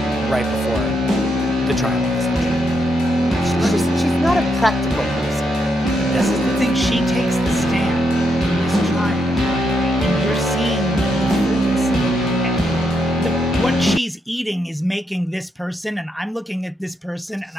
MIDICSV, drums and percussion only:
0, 0, Header, 1, 2, 480
1, 0, Start_track
1, 0, Tempo, 638978
1, 1772, Time_signature, 4, 2, 24, 8
1, 10498, End_track
2, 0, Start_track
2, 0, Title_t, "Drums"
2, 89, Note_on_c, 9, 49, 61
2, 165, Note_off_c, 9, 49, 0
2, 329, Note_on_c, 9, 49, 82
2, 405, Note_off_c, 9, 49, 0
2, 566, Note_on_c, 9, 49, 64
2, 570, Note_on_c, 9, 36, 112
2, 641, Note_off_c, 9, 49, 0
2, 645, Note_off_c, 9, 36, 0
2, 810, Note_on_c, 9, 49, 99
2, 819, Note_on_c, 9, 38, 127
2, 885, Note_off_c, 9, 49, 0
2, 894, Note_off_c, 9, 38, 0
2, 1047, Note_on_c, 9, 49, 63
2, 1122, Note_off_c, 9, 49, 0
2, 1291, Note_on_c, 9, 49, 74
2, 1292, Note_on_c, 9, 36, 107
2, 1366, Note_off_c, 9, 49, 0
2, 1367, Note_off_c, 9, 36, 0
2, 1531, Note_on_c, 9, 49, 61
2, 1606, Note_off_c, 9, 49, 0
2, 1771, Note_on_c, 9, 36, 102
2, 1774, Note_on_c, 9, 49, 73
2, 1847, Note_off_c, 9, 36, 0
2, 1849, Note_off_c, 9, 49, 0
2, 2008, Note_on_c, 9, 49, 56
2, 2083, Note_off_c, 9, 49, 0
2, 2249, Note_on_c, 9, 49, 71
2, 2325, Note_off_c, 9, 49, 0
2, 2489, Note_on_c, 9, 36, 111
2, 2489, Note_on_c, 9, 49, 64
2, 2564, Note_off_c, 9, 36, 0
2, 2564, Note_off_c, 9, 49, 0
2, 2726, Note_on_c, 9, 49, 91
2, 2735, Note_on_c, 9, 38, 122
2, 2801, Note_off_c, 9, 49, 0
2, 2810, Note_off_c, 9, 38, 0
2, 2972, Note_on_c, 9, 49, 58
2, 3047, Note_off_c, 9, 49, 0
2, 3208, Note_on_c, 9, 49, 72
2, 3209, Note_on_c, 9, 36, 98
2, 3283, Note_off_c, 9, 49, 0
2, 3284, Note_off_c, 9, 36, 0
2, 3447, Note_on_c, 9, 49, 53
2, 3522, Note_off_c, 9, 49, 0
2, 3684, Note_on_c, 9, 49, 77
2, 3687, Note_on_c, 9, 36, 106
2, 3760, Note_off_c, 9, 49, 0
2, 3762, Note_off_c, 9, 36, 0
2, 3817, Note_on_c, 9, 38, 29
2, 3892, Note_off_c, 9, 38, 0
2, 3926, Note_on_c, 9, 49, 60
2, 4001, Note_off_c, 9, 49, 0
2, 4166, Note_on_c, 9, 49, 82
2, 4241, Note_off_c, 9, 49, 0
2, 4408, Note_on_c, 9, 36, 106
2, 4412, Note_on_c, 9, 49, 102
2, 4483, Note_off_c, 9, 36, 0
2, 4487, Note_off_c, 9, 49, 0
2, 4649, Note_on_c, 9, 49, 101
2, 4658, Note_on_c, 9, 38, 125
2, 4725, Note_off_c, 9, 49, 0
2, 4734, Note_off_c, 9, 38, 0
2, 4884, Note_on_c, 9, 49, 59
2, 4959, Note_off_c, 9, 49, 0
2, 5124, Note_on_c, 9, 49, 82
2, 5125, Note_on_c, 9, 36, 112
2, 5200, Note_off_c, 9, 36, 0
2, 5200, Note_off_c, 9, 49, 0
2, 5369, Note_on_c, 9, 49, 60
2, 5444, Note_off_c, 9, 49, 0
2, 5603, Note_on_c, 9, 49, 81
2, 5604, Note_on_c, 9, 36, 103
2, 5678, Note_off_c, 9, 49, 0
2, 5679, Note_off_c, 9, 36, 0
2, 5734, Note_on_c, 9, 38, 28
2, 5809, Note_off_c, 9, 38, 0
2, 5844, Note_on_c, 9, 49, 56
2, 5919, Note_off_c, 9, 49, 0
2, 6089, Note_on_c, 9, 49, 79
2, 6164, Note_off_c, 9, 49, 0
2, 6321, Note_on_c, 9, 36, 99
2, 6321, Note_on_c, 9, 49, 61
2, 6396, Note_off_c, 9, 36, 0
2, 6396, Note_off_c, 9, 49, 0
2, 6554, Note_on_c, 9, 49, 90
2, 6563, Note_on_c, 9, 38, 123
2, 6629, Note_off_c, 9, 49, 0
2, 6639, Note_off_c, 9, 38, 0
2, 6797, Note_on_c, 9, 49, 61
2, 6872, Note_off_c, 9, 49, 0
2, 7041, Note_on_c, 9, 36, 110
2, 7043, Note_on_c, 9, 49, 75
2, 7116, Note_off_c, 9, 36, 0
2, 7118, Note_off_c, 9, 49, 0
2, 7282, Note_on_c, 9, 49, 54
2, 7357, Note_off_c, 9, 49, 0
2, 7521, Note_on_c, 9, 49, 80
2, 7523, Note_on_c, 9, 36, 101
2, 7596, Note_off_c, 9, 49, 0
2, 7598, Note_off_c, 9, 36, 0
2, 7658, Note_on_c, 9, 38, 30
2, 7733, Note_off_c, 9, 38, 0
2, 7768, Note_on_c, 9, 49, 61
2, 7843, Note_off_c, 9, 49, 0
2, 8002, Note_on_c, 9, 49, 86
2, 8077, Note_off_c, 9, 49, 0
2, 8244, Note_on_c, 9, 49, 108
2, 8245, Note_on_c, 9, 36, 118
2, 8320, Note_off_c, 9, 36, 0
2, 8320, Note_off_c, 9, 49, 0
2, 8486, Note_on_c, 9, 49, 90
2, 8495, Note_on_c, 9, 38, 127
2, 8561, Note_off_c, 9, 49, 0
2, 8570, Note_off_c, 9, 38, 0
2, 8731, Note_on_c, 9, 49, 59
2, 8806, Note_off_c, 9, 49, 0
2, 8969, Note_on_c, 9, 49, 81
2, 8970, Note_on_c, 9, 36, 103
2, 9044, Note_off_c, 9, 49, 0
2, 9045, Note_off_c, 9, 36, 0
2, 9216, Note_on_c, 9, 49, 62
2, 9292, Note_off_c, 9, 49, 0
2, 9452, Note_on_c, 9, 36, 97
2, 9452, Note_on_c, 9, 49, 82
2, 9527, Note_off_c, 9, 36, 0
2, 9528, Note_off_c, 9, 49, 0
2, 9694, Note_on_c, 9, 49, 60
2, 9769, Note_off_c, 9, 49, 0
2, 9933, Note_on_c, 9, 49, 79
2, 10008, Note_off_c, 9, 49, 0
2, 10171, Note_on_c, 9, 36, 110
2, 10171, Note_on_c, 9, 49, 99
2, 10246, Note_off_c, 9, 49, 0
2, 10247, Note_off_c, 9, 36, 0
2, 10409, Note_on_c, 9, 49, 90
2, 10418, Note_on_c, 9, 38, 122
2, 10484, Note_off_c, 9, 49, 0
2, 10493, Note_off_c, 9, 38, 0
2, 10498, End_track
0, 0, End_of_file